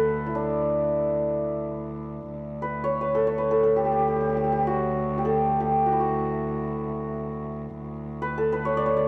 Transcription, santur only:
0.00 2.83 A4 medium
0.00 2.41 B4 medium
0.26 3.74 E4 medium
0.35 2.90 D4 medium
2.62 3.01 B4 medium
2.84 3.27 C#5 medium
3.01 3.38 B4 medium
3.15 3.51 A4 medium
3.27 5.82 C#5 medium
3.38 6.11 B4 medium
3.51 3.63 A4 medium
3.63 5.24 A4 medium
3.76 3.85 G4 medium
3.85 3.92 G4 medium
3.92 3.99 G4 medium
4.00 4.07 G4 soft
4.08 4.15 G4 medium
4.16 4.20 G4 soft
4.21 4.29 G4 soft
4.29 4.36 G4 soft
4.37 4.44 G4 medium
4.44 4.52 G4 soft
4.52 4.73 G4 medium
4.67 5.24 F#4 medium
5.18 5.60 G4 medium
5.25 8.17 A4 medium
5.60 5.92 G4 medium
5.86 6.00 F#4 medium
5.92 9.07 E4 medium
6.00 9.07 F#4 medium
8.22 8.52 B4 medium
8.38 9.07 A4 medium
8.52 9.07 B4 medium
8.65 8.83 C#5 medium
8.77 8.92 D5 medium
8.86 9.03 C#5 medium
8.97 9.07 D5 medium

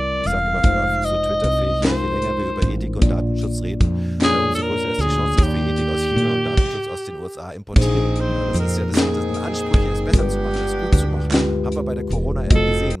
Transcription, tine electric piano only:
0.00 0.60 C3 soft
0.00 0.33 G3 medium
0.00 0.34 C4 medium
0.00 0.35 E4 medium
0.00 0.39 A#4 medium
0.63 1.52 G#3 medium
0.63 1.53 D#4 medium
0.63 1.53 F4 medium
0.63 1.54 C5 medium
1.80 2.71 G#3 medium
1.80 2.71 D#4 medium
1.80 2.72 F4 medium
1.84 1.90 A#4 soft
1.91 2.76 C5 medium
2.99 4.16 A#2 medium
2.99 3.89 A#3 medium
2.99 3.90 D4 medium
2.99 3.91 F4 medium
2.99 3.91 D5 medium
4.19 5.09 A#3 medium
4.19 5.09 D4 medium
4.19 5.10 F4 medium
4.23 4.28 C#5 medium
4.30 5.14 D5 medium
5.37 6.53 D#3 medium
5.37 6.27 A#3 medium
5.37 6.28 D#4 medium
5.37 6.28 G4 medium
5.37 5.46 C#5 medium
5.47 6.32 D5 medium
7.74 8.91 A#2 soft
7.74 8.64 A#3 medium
7.74 8.65 D#4 medium
7.74 8.66 G#4 medium
7.78 8.66 C5 medium
8.92 9.83 A#3 medium
8.92 9.83 D#4 medium
8.92 9.84 G#4 medium
8.96 9.85 A#4 medium
10.11 11.28 G2 soft
10.11 11.01 G#3 medium
10.11 11.02 F4 medium
10.11 11.03 G4 medium
10.11 10.21 A#4 medium
10.21 11.06 B4 medium
11.31 12.21 G#3 medium
11.31 12.21 F4 medium
11.31 12.22 G4 medium
11.31 12.22 B4 medium
12.47 12.95 A3 medium
12.47 12.95 F4 medium
12.47 12.95 F#4 medium
12.52 12.95 D#5 medium

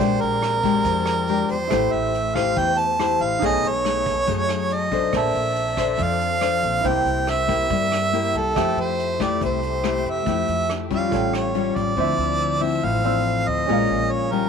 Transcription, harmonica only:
0.00 0.22 C5 medium
0.21 1.52 A#4 loud
1.51 1.94 C5 medium
1.93 2.36 E5 medium
2.35 2.60 F5 medium
2.58 2.79 G5 loud
2.78 3.24 A5 medium
3.22 3.47 F5 medium
3.45 3.70 D#5 medium
3.68 4.75 C#5 loud
4.74 5.15 D#5 medium
5.17 6.04 E5 medium
6.03 6.89 F5 medium
6.87 7.31 G5 medium
7.29 8.39 E5 medium
8.38 8.81 A4 medium
8.80 9.24 C5 medium
9.22 9.42 D5 medium
9.45 10.11 C5 medium
10.10 10.78 E5 medium
10.95 11.32 F5 medium
11.36 11.77 C#5 medium
11.76 12.64 D5 medium
12.62 12.86 E5 medium
12.85 13.49 F5 medium
13.48 14.13 D#5 medium
14.12 14.33 C#5 medium
14.32 14.48 A#4 medium

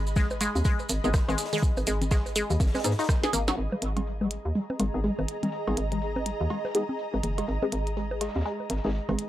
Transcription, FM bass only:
0.00 0.48 G#1 loud
0.55 0.62 D#2 medium
0.89 1.00 G#1 loud
1.04 1.19 G#1 loud
1.28 1.35 G#1 loud
1.77 1.84 G#1 medium
1.87 2.43 G#1 loud
2.50 2.57 D#2 medium
2.60 2.70 G#1 loud
2.84 2.95 G#2 loud
3.33 3.52 G#1 medium
3.58 3.68 G#1 medium
3.82 4.38 G#1 medium
4.45 4.52 D#2 medium
4.80 4.90 G#1 medium
4.94 5.10 G#1 medium
5.19 5.25 G#1 medium
5.68 5.74 G#1 medium
5.77 6.33 G#1 medium
6.41 6.47 D#2 medium
7.14 7.21 G#1 medium
7.24 7.42 F#1 medium
7.48 7.58 G#1 medium
7.72 8.29 G#1 medium
8.36 8.43 D#2 medium
8.70 8.80 G#1 loud
8.85 9.00 G#1 loud
9.09 9.16 G#1 medium

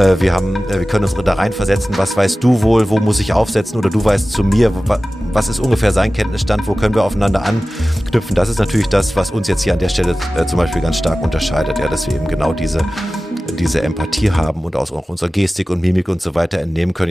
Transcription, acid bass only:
0.04 0.13 C#4 loud
0.21 0.26 F#4 medium
0.38 0.44 C#4 medium
0.55 0.74 D#4 medium
0.90 1.04 D#4 medium
1.07 1.16 B3 medium
1.24 1.38 D#4 medium
1.42 1.51 G#3 medium
1.59 1.73 G#3 medium
1.76 1.81 G#3 medium
1.93 2.02 B3 loud
2.11 2.16 E4 medium
2.28 2.33 B3 medium
2.45 2.64 D#4 medium
2.62 2.71 E4 medium
2.79 2.93 D#4 loud
2.97 3.06 B3 medium
3.14 3.28 D#4 medium
3.31 3.40 A#3 medium
3.48 3.62 A#3 medium
3.66 3.71 F#4 medium
3.83 3.92 B3 loud
4.00 4.06 D#4 medium
4.17 4.23 B3 medium
4.34 4.53 C#4 medium
4.52 4.61 D#4 medium
4.69 4.83 C#4 loud
4.86 4.95 A#3 medium
5.04 5.17 C#4 medium
5.21 5.30 A#3 medium
5.38 5.52 A#3 medium
5.55 5.61 F#4 medium
5.72 5.82 B3 medium
5.90 5.95 D#4 medium
6.07 6.12 B3 medium
6.24 6.43 C#4 medium
6.41 6.51 D#4 medium
6.59 6.72 C#4 loud
6.76 6.85 A#3 medium
6.93 7.07 C#4 medium
7.10 7.20 A#3 medium
7.28 7.41 A#3 medium
7.45 7.50 F#4 medium
7.62 7.71 B3 loud
7.79 7.93 B3 medium
7.97 8.10 A#3 loud
8.14 8.28 A#3 medium
8.31 8.40 B3 loud
8.48 8.62 F#4 loud
8.66 8.84 C#4 medium
9.00 9.09 A#3 medium
9.17 9.31 A#3 medium
9.34 9.40 A#3 medium
9.52 9.61 C#4 loud
9.69 9.74 F#4 medium
9.86 9.92 C#4 medium
10.03 10.22 E4 medium
10.21 10.30 F#4 medium
10.38 10.52 E4 loud
10.55 10.74 C4 medium
10.90 10.99 A#3 medium
11.07 11.21 A#3 medium
11.24 11.30 A#3 medium
11.41 11.51 C#4 loud
11.58 11.64 E4 medium
11.76 11.81 B3 medium
11.93 12.12 D#4 medium
12.10 12.20 E4 medium
12.27 12.41 D#4 loud
12.45 12.63 B3 medium
12.62 12.71 E4 loud
12.79 12.89 G#3 medium
12.96 13.10 G#3 medium
13.14 13.19 G#3 medium
13.31 13.40 B3 loud
13.48 13.54 E4 medium
13.65 13.71 B3 medium
13.83 14.02 D#4 medium
14.00 14.09 E4 medium
14.17 14.31 D#4 loud
14.34 14.47 A#3 medium

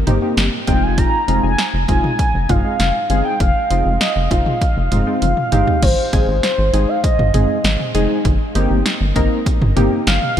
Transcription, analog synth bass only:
0.07 0.19 G1 loud
0.37 0.50 G1 loud
0.68 1.05 F1 loud
1.28 1.41 F1 loud
1.43 1.56 F1 loud
1.74 1.86 F1 medium
1.88 2.01 F1 loud
2.34 2.47 F1 loud
2.50 2.62 F1 loud
2.80 2.92 F1 loud
3.10 3.22 G1 medium
3.40 3.53 F1 loud
3.71 3.83 F1 loud
3.86 3.98 F1 loud
4.16 4.29 F1 loud
4.31 4.43 F1 loud
4.77 4.89 F1 loud
4.92 5.04 F1 loud
5.22 5.35 F1 loud
5.52 5.65 G1 medium
5.82 5.95 G#1 loud
6.13 6.26 G#1 medium
6.28 6.41 G#1 medium
6.58 6.71 G#1 loud
6.73 6.86 G#1 loud
7.19 7.31 G#1 loud
7.34 7.47 G#1 loud
7.64 7.77 G#1 loud
7.95 8.07 F1 medium
8.25 8.38 G1 loud
8.55 8.68 G1 loud
8.70 8.83 G1 medium
9.01 9.13 G1 loud
9.16 9.28 G1 loud
9.62 9.74 G1 loud
9.77 9.89 G1 loud
10.07 10.19 G1 loud

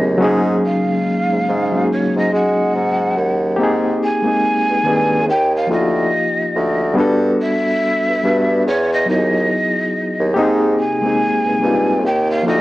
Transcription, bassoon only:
0.00 0.19 D#2 medium
0.21 0.61 G#2 loud
1.32 1.38 G#2 soft
1.48 1.88 G#2 medium
2.16 2.32 G#2 medium
2.32 2.72 G#3 medium
2.75 3.15 G#2 medium
3.17 3.57 D#2 medium
3.59 3.99 G#2 medium
4.69 4.76 G2 soft
4.86 5.30 G2 medium
5.28 5.68 D#2 loud
5.70 6.10 D2 loud
6.55 6.95 D2 medium
6.97 7.37 G2 loud
8.08 8.14 G2 soft
8.24 8.64 G2 medium
8.66 9.06 E2 loud
9.09 9.49 D#2 medium
10.19 10.35 D#2 loud
10.36 10.76 G#2 loud
11.46 11.52 G2 soft
11.63 12.06 G2 medium
12.05 12.45 D#2 loud
12.47 12.61 D2 loud

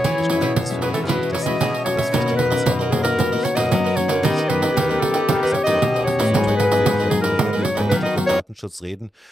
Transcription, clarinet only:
0.00 0.77 C#5 medium
0.82 0.88 B4 medium
0.94 1.00 A4 medium
1.08 1.32 B4 medium
1.33 1.44 C#5 medium
1.43 1.84 D#5 medium
1.84 2.35 C#5 medium
2.36 2.74 B4 medium
2.89 3.02 G#4 medium
3.03 3.45 A#4 loud
3.44 3.57 C#5 medium
3.56 3.98 D#5 loud
3.96 4.26 C#5 medium
4.24 4.50 D#5 medium
4.48 5.01 B4 medium
5.00 5.41 A4 medium
5.42 5.54 B4 medium
5.53 5.63 C#5 medium
5.64 6.03 D#5 loud
6.04 6.55 C#5 loud
6.56 7.07 B4 loud
7.10 7.17 G#4 medium
7.21 7.65 A#4 medium
7.63 7.78 C#5 medium
7.89 7.96 B4 loud
8.03 8.15 D#5 medium
8.27 8.40 C#5 loud

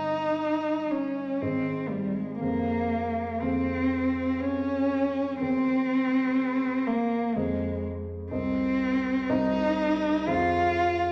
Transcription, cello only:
0.00 0.92 D#4 medium
0.91 1.43 C#4 medium
1.41 1.91 C4 medium
1.90 2.17 G3 medium
2.15 2.39 G#3 soft
2.40 3.43 A#3 medium
3.41 4.42 C4 medium
4.41 5.40 C#4 medium
5.41 6.89 C4 medium
6.87 7.36 A#3 medium
7.35 7.83 G#3 medium
8.31 9.31 C4 medium
9.29 10.29 D#4 medium
10.28 11.12 F4 medium

